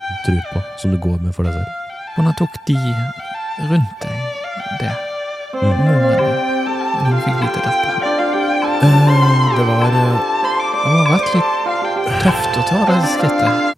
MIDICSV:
0, 0, Header, 1, 5, 480
1, 0, Start_track
1, 0, Tempo, 642398
1, 843, Time_signature, 2, 2, 24, 8
1, 1800, Tempo, 621762
1, 3720, Tempo, 638978
1, 5160, Tempo, 604839
1, 10656, End_track
2, 0, Start_track
2, 0, Title_t, "Dizi"
2, 0, Program_c, 0, 73
2, 4210, Note_on_c, 0, 72, 62
2, 4338, Note_on_c, 0, 74, 65
2, 4349, Note_off_c, 0, 72, 0
2, 4691, Note_on_c, 0, 79, 76
2, 4702, Note_off_c, 0, 74, 0
2, 5043, Note_on_c, 0, 81, 92
2, 5054, Note_off_c, 0, 79, 0
2, 5403, Note_off_c, 0, 81, 0
2, 5409, Note_on_c, 0, 77, 77
2, 5660, Note_on_c, 0, 79, 80
2, 5672, Note_off_c, 0, 77, 0
2, 6123, Note_on_c, 0, 74, 68
2, 6135, Note_off_c, 0, 79, 0
2, 6246, Note_on_c, 0, 77, 75
2, 6258, Note_off_c, 0, 74, 0
2, 6373, Note_on_c, 0, 79, 79
2, 6385, Note_off_c, 0, 77, 0
2, 6595, Note_on_c, 0, 81, 71
2, 6607, Note_off_c, 0, 79, 0
2, 6647, Note_on_c, 0, 84, 65
2, 6659, Note_off_c, 0, 81, 0
2, 6705, Note_on_c, 0, 81, 90
2, 6717, Note_off_c, 0, 84, 0
2, 6944, Note_on_c, 0, 84, 107
2, 6956, Note_off_c, 0, 81, 0
2, 7333, Note_off_c, 0, 84, 0
2, 7543, Note_on_c, 0, 81, 86
2, 7717, Note_off_c, 0, 81, 0
2, 7722, Note_on_c, 0, 84, 63
2, 7778, Note_on_c, 0, 81, 85
2, 7790, Note_off_c, 0, 84, 0
2, 8037, Note_on_c, 0, 84, 81
2, 8049, Note_off_c, 0, 81, 0
2, 8155, Note_on_c, 0, 86, 86
2, 8167, Note_off_c, 0, 84, 0
2, 8278, Note_off_c, 0, 86, 0
2, 8287, Note_on_c, 0, 86, 99
2, 8575, Note_off_c, 0, 86, 0
2, 8608, Note_on_c, 0, 86, 52
2, 8662, Note_on_c, 0, 84, 94
2, 8674, Note_off_c, 0, 86, 0
2, 9019, Note_on_c, 0, 77, 79
2, 9031, Note_off_c, 0, 84, 0
2, 9262, Note_on_c, 0, 79, 84
2, 9273, Note_off_c, 0, 77, 0
2, 9491, Note_on_c, 0, 81, 84
2, 9503, Note_off_c, 0, 79, 0
2, 9551, Note_on_c, 0, 79, 64
2, 9563, Note_off_c, 0, 81, 0
2, 9600, Note_on_c, 0, 81, 86
2, 9612, Note_off_c, 0, 79, 0
2, 9971, Note_on_c, 0, 72, 77
2, 9983, Note_off_c, 0, 81, 0
2, 10081, Note_off_c, 0, 72, 0
2, 10085, Note_on_c, 0, 74, 83
2, 10199, Note_on_c, 0, 77, 109
2, 10211, Note_off_c, 0, 74, 0
2, 10656, Note_off_c, 0, 77, 0
2, 10656, End_track
3, 0, Start_track
3, 0, Title_t, "Erhu"
3, 0, Program_c, 1, 110
3, 0, Note_on_c, 1, 79, 84
3, 342, Note_on_c, 1, 74, 62
3, 353, Note_off_c, 1, 79, 0
3, 713, Note_off_c, 1, 74, 0
3, 1078, Note_on_c, 1, 77, 63
3, 1416, Note_on_c, 1, 79, 66
3, 1428, Note_off_c, 1, 77, 0
3, 1549, Note_on_c, 1, 81, 75
3, 1561, Note_off_c, 1, 79, 0
3, 1793, Note_off_c, 1, 81, 0
3, 2046, Note_on_c, 1, 77, 72
3, 2405, Note_on_c, 1, 79, 83
3, 2416, Note_off_c, 1, 77, 0
3, 2523, Note_on_c, 1, 81, 88
3, 2535, Note_off_c, 1, 79, 0
3, 2764, Note_off_c, 1, 81, 0
3, 3026, Note_on_c, 1, 74, 85
3, 3366, Note_on_c, 1, 77, 85
3, 3378, Note_off_c, 1, 74, 0
3, 3493, Note_on_c, 1, 79, 94
3, 3505, Note_off_c, 1, 77, 0
3, 3723, Note_on_c, 1, 74, 82
3, 3735, Note_off_c, 1, 79, 0
3, 4206, Note_off_c, 1, 74, 0
3, 4220, Note_on_c, 1, 72, 72
3, 4332, Note_on_c, 1, 74, 67
3, 4343, Note_off_c, 1, 72, 0
3, 4445, Note_on_c, 1, 77, 77
3, 4456, Note_off_c, 1, 74, 0
3, 4684, Note_on_c, 1, 79, 90
3, 4695, Note_off_c, 1, 77, 0
3, 5047, Note_on_c, 1, 81, 92
3, 5058, Note_off_c, 1, 79, 0
3, 5348, Note_on_c, 1, 79, 63
3, 5360, Note_off_c, 1, 81, 0
3, 5398, Note_on_c, 1, 77, 90
3, 5410, Note_off_c, 1, 79, 0
3, 5642, Note_on_c, 1, 79, 106
3, 5654, Note_off_c, 1, 77, 0
3, 6120, Note_off_c, 1, 79, 0
3, 6125, Note_on_c, 1, 74, 91
3, 6246, Note_on_c, 1, 77, 87
3, 6258, Note_off_c, 1, 74, 0
3, 6365, Note_on_c, 1, 79, 97
3, 6377, Note_off_c, 1, 77, 0
3, 6609, Note_on_c, 1, 81, 115
3, 6621, Note_off_c, 1, 79, 0
3, 6971, Note_on_c, 1, 84, 104
3, 6983, Note_off_c, 1, 81, 0
3, 7322, Note_on_c, 1, 79, 97
3, 7334, Note_off_c, 1, 84, 0
3, 7566, Note_on_c, 1, 81, 109
3, 7578, Note_off_c, 1, 79, 0
3, 7796, Note_off_c, 1, 81, 0
3, 7813, Note_on_c, 1, 81, 102
3, 8044, Note_on_c, 1, 84, 100
3, 8055, Note_off_c, 1, 81, 0
3, 8164, Note_on_c, 1, 86, 98
3, 8176, Note_off_c, 1, 84, 0
3, 8277, Note_off_c, 1, 86, 0
3, 8282, Note_on_c, 1, 86, 106
3, 8665, Note_on_c, 1, 84, 92
3, 8676, Note_off_c, 1, 86, 0
3, 8779, Note_off_c, 1, 84, 0
3, 8804, Note_on_c, 1, 81, 93
3, 9017, Note_off_c, 1, 81, 0
3, 9034, Note_on_c, 1, 77, 89
3, 9155, Note_on_c, 1, 79, 91
3, 9167, Note_off_c, 1, 77, 0
3, 9268, Note_off_c, 1, 79, 0
3, 9274, Note_on_c, 1, 79, 95
3, 9523, Note_on_c, 1, 81, 114
3, 9535, Note_off_c, 1, 79, 0
3, 9993, Note_on_c, 1, 72, 100
3, 10005, Note_off_c, 1, 81, 0
3, 10101, Note_off_c, 1, 72, 0
3, 10113, Note_on_c, 1, 74, 92
3, 10231, Note_on_c, 1, 77, 113
3, 10243, Note_off_c, 1, 74, 0
3, 10656, Note_off_c, 1, 77, 0
3, 10656, End_track
4, 0, Start_track
4, 0, Title_t, "Hammered dulcimer"
4, 0, Program_c, 2, 15
4, 4196, Note_on_c, 2, 60, 65
4, 4256, Note_off_c, 2, 60, 0
4, 4259, Note_on_c, 2, 60, 46
4, 4317, Note_off_c, 2, 60, 0
4, 4320, Note_on_c, 2, 60, 55
4, 4388, Note_off_c, 2, 60, 0
4, 4391, Note_on_c, 2, 60, 43
4, 4452, Note_off_c, 2, 60, 0
4, 4455, Note_on_c, 2, 60, 52
4, 4507, Note_off_c, 2, 60, 0
4, 4510, Note_on_c, 2, 60, 41
4, 4567, Note_off_c, 2, 60, 0
4, 4570, Note_on_c, 2, 60, 48
4, 4694, Note_on_c, 2, 67, 67
4, 5047, Note_on_c, 2, 69, 72
4, 5365, Note_off_c, 2, 67, 0
4, 5368, Note_on_c, 2, 67, 58
4, 5408, Note_on_c, 2, 65, 62
4, 5646, Note_off_c, 2, 67, 0
4, 5649, Note_on_c, 2, 67, 67
4, 6008, Note_off_c, 2, 65, 0
4, 6011, Note_on_c, 2, 65, 73
4, 6143, Note_on_c, 2, 62, 73
4, 6252, Note_off_c, 2, 65, 0
4, 6255, Note_on_c, 2, 65, 75
4, 6366, Note_off_c, 2, 67, 0
4, 6369, Note_on_c, 2, 67, 72
4, 6595, Note_off_c, 2, 69, 0
4, 6599, Note_on_c, 2, 69, 79
4, 6950, Note_on_c, 2, 72, 92
4, 7244, Note_off_c, 2, 69, 0
4, 7247, Note_on_c, 2, 69, 61
4, 7295, Note_off_c, 2, 67, 0
4, 7298, Note_on_c, 2, 67, 74
4, 7524, Note_off_c, 2, 69, 0
4, 7527, Note_on_c, 2, 69, 78
4, 7715, Note_off_c, 2, 72, 0
4, 7716, Note_off_c, 2, 60, 0
4, 7719, Note_on_c, 2, 72, 59
4, 7766, Note_off_c, 2, 69, 0
4, 7769, Note_on_c, 2, 69, 81
4, 8022, Note_off_c, 2, 72, 0
4, 8025, Note_on_c, 2, 72, 85
4, 8270, Note_on_c, 2, 74, 83
4, 8598, Note_off_c, 2, 74, 0
4, 8601, Note_on_c, 2, 74, 49
4, 8629, Note_off_c, 2, 72, 0
4, 8632, Note_on_c, 2, 72, 80
4, 8753, Note_off_c, 2, 69, 0
4, 8756, Note_on_c, 2, 69, 81
4, 8930, Note_off_c, 2, 65, 0
4, 9002, Note_on_c, 2, 65, 80
4, 9105, Note_off_c, 2, 62, 0
4, 9126, Note_off_c, 2, 67, 0
4, 9129, Note_on_c, 2, 67, 75
4, 9239, Note_off_c, 2, 67, 0
4, 9242, Note_on_c, 2, 67, 75
4, 9481, Note_off_c, 2, 69, 0
4, 9485, Note_on_c, 2, 69, 89
4, 9972, Note_on_c, 2, 60, 80
4, 10088, Note_on_c, 2, 62, 77
4, 10216, Note_off_c, 2, 65, 0
4, 10219, Note_on_c, 2, 65, 87
4, 10556, Note_off_c, 2, 74, 0
4, 10656, Note_off_c, 2, 60, 0
4, 10656, Note_off_c, 2, 62, 0
4, 10656, Note_off_c, 2, 65, 0
4, 10656, Note_off_c, 2, 67, 0
4, 10656, Note_off_c, 2, 69, 0
4, 10656, Note_off_c, 2, 72, 0
4, 10656, End_track
5, 0, Start_track
5, 0, Title_t, "Drums"
5, 4691, Note_on_c, 9, 76, 60
5, 4766, Note_off_c, 9, 76, 0
5, 5157, Note_on_c, 9, 77, 46
5, 5237, Note_off_c, 9, 77, 0
5, 5642, Note_on_c, 9, 76, 59
5, 5722, Note_off_c, 9, 76, 0
5, 6116, Note_on_c, 9, 77, 47
5, 6195, Note_off_c, 9, 77, 0
5, 6593, Note_on_c, 9, 76, 58
5, 6673, Note_off_c, 9, 76, 0
5, 7073, Note_on_c, 9, 77, 50
5, 7152, Note_off_c, 9, 77, 0
5, 7543, Note_on_c, 9, 76, 65
5, 7623, Note_off_c, 9, 76, 0
5, 8038, Note_on_c, 9, 76, 55
5, 8118, Note_off_c, 9, 76, 0
5, 8527, Note_on_c, 9, 76, 68
5, 8607, Note_off_c, 9, 76, 0
5, 9018, Note_on_c, 9, 77, 50
5, 9097, Note_off_c, 9, 77, 0
5, 9497, Note_on_c, 9, 76, 65
5, 9576, Note_off_c, 9, 76, 0
5, 9967, Note_on_c, 9, 77, 51
5, 10047, Note_off_c, 9, 77, 0
5, 10440, Note_on_c, 9, 76, 74
5, 10519, Note_off_c, 9, 76, 0
5, 10656, End_track
0, 0, End_of_file